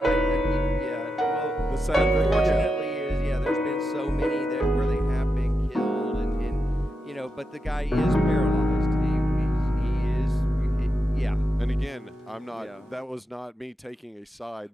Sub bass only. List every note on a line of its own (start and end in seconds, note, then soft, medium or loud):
0.06 0.39 E1 medium
0.44 0.77 F#1 loud
1.58 1.91 D#1 loud
1.96 2.62 G#1 loud
3.10 3.43 F#1 loud
4.08 4.22 F#1 medium
4.62 4.95 G#1 loud
5.00 5.66 G#1 loud
6.14 6.46 E1 medium
6.51 6.84 F#1 loud
7.65 7.98 D#1 medium
8.03 11.83 G#1 medium